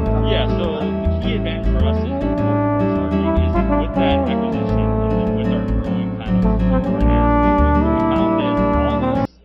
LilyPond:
<<
  \new Staff \with { instrumentName = "Trombone" } { \time 4/4 \key a \phrygian \tempo 4 = 104 a4. r4. a8 cis'16 d'16~ | d'4. e'8 f'16 d'8 cis'8 bes8 a16~ | a2~ a16 r8. a8 c'16 d'16~ | d'4. e'4 d'4 c'16 cis'16 | }
  \new Staff \with { instrumentName = "Nylon-string guitar" } { \time 4/4 \key a \phrygian << { <g cis' e'>8. <g cis' e'>8 <g cis' e'>8. <g cis' e'>8. <g cis' e'>8 <g cis' e'>8 <g cis' e'>16 | <g cis' e'>8 r16 <g cis' e'>8 <g cis' e'>8. <g cis' e'>8 r16 <g cis' e'>8 <g cis' e'>8 <fis c' d'>16~ | <fis c' d'>8. <fis c' d'>8 <fis c' d'>8. <fis c' d'>8 r16 <fis c' d'>8 <fis c' d'>8 <g bes d'>16~ | <g bes d'>8. <g bes d'>8 <g bes d'>8. <g bes d'>8. <g bes d'>8 <g bes d'>8 <e a cis'>16 | } \\ { a,4 e4 a,4 e4 | a,4 e4 a,4 e4 | a,4 a,4 a,4 a,4 | bes,4 bes,4 bes,4 bes,4 | } >> }
  \new Staff \with { instrumentName = "Upright bass" } { \clef bass \time 4/4 \key a \phrygian a,,4 e,8. e,16 a,,8. a,,16 e,8. a,,16 | a,,4 e,8. e,16 a,,8. a,,16 e,8. a,,16 | a,,4 a,,8. a,,16 a,,8. a,,16 a,,8. a,,16 | bes,,4 d,8. d,16 bes,,8. bes,,16 d,8. gis,,16 | }
>>